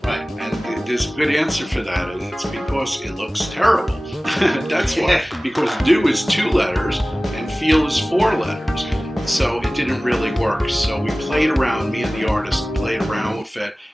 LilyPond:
<<
  \new Staff \with { instrumentName = "Analog polysynth" } { \time 4/4 \key aes \major \tempo 4 = 125 <bes ees' g'>8 r16 <bes ees' g'>16 r16 <bes ees' g'>4. r4 r16 | <des' f' aes'>8 r16 <des' f' aes'>16 r16 <des' f' aes'>4. r8. <bes ees' g'>8~ | <bes ees' g'>8 r16 <bes ees' g'>16 r16 <bes ees' g'>4. r4 r16 | <c' ees' aes'>4. r8 <c' ees' aes'>4. r8 |
<bes ees' g'>4. r8 <bes ees' g'>4. r8 | <des' f' aes'>4. r8 <des' f' aes'>4. <c' ees' g'>8~ | <c' ees' g'>4 r4 <c' ees' g'>4. r8 | }
  \new Staff \with { instrumentName = "Analog synth pad" } { \clef bass \time 4/4 \key aes \major << { r1 | r1 | r1 | g''1~ |
g''1 | f'2.~ f'8 ees'8~ | ees'1 | } \\ { r1 | r1 | r1 | <c aes>1 |
<ees bes>1 | <des aes>2.~ <des aes>8 <c g>8~ | <c g>1 | } >> }
  \new Staff \with { instrumentName = "Analog synth bass" } { \clef bass \time 4/4 \key aes \major aes,,16 r16 aes,16 r16 aes,,16 r16 aes,16 r16 aes,,16 r16 aes,16 r16 aes,,16 r16 aes,16 r16 | aes,,16 r16 aes,16 r16 aes,,16 r16 aes,16 r8 aes,,16 r16 aes,16 aes,,16 r16 ees,16 r16 | ees,16 r16 ees16 r16 ees,16 r16 ees16 r16 ees,16 r16 ees16 r16 ees,16 r16 ees16 r16 | aes,,16 r16 aes,16 r16 aes,,16 r16 aes,16 r8 aes,,16 r16 aes,16 aes,,16 r16 aes,,16 r16 |
aes,,16 r16 aes,16 r16 aes,,16 r16 aes,16 r16 aes,,16 r16 aes,16 r16 aes,,16 r16 aes,16 r16 | aes,,16 r16 aes,16 r16 aes,,16 r16 aes,16 r8 aes,,16 r16 aes,16 aes,,16 r16 aes,,16 r16 | aes,,16 r16 aes,16 r16 aes,,16 r16 aes,16 r16 aes,,16 r16 aes,16 r16 aes,,16 r16 aes,16 r16 | }
  \new DrumStaff \with { instrumentName = "Drums" } \drummode { \time 4/4 <hh bd>8 hh16 hh16 sn8 hh16 hh16 <hh bd>8 hh16 hh16 sn8 <hh bd>16 hh16 | <hh bd>8 hh16 hh16 sn8 <hh bd>16 hh16 hh8 hh16 hh16 sn8 hh16 hh16 | <hh bd>8 hh16 hh16 sn8 hh16 hh16 <hh bd>8 <hh bd>16 hh16 hc8 hc16 hc16 | <hh bd>8 hh8 <hh sn>8 <hh bd>8 <hh bd>8 <hh bd>8 <hh sn>8 hh8 |
<hh bd>8 hh8 <hh sn>8 hh8 <hh bd>8 <hh bd>8 <hh sn>8 <hh bd>8 | <hh bd>8 hh8 <hh sn>8 <hh bd>8 <hh bd>8 <hh bd>8 <hh sn>8 hh8 | <hh bd>8 hh8 <hh sn>8 <hh bd>8 <hh bd>8 <hh bd>8 <hh sn>8 hho8 | }
>>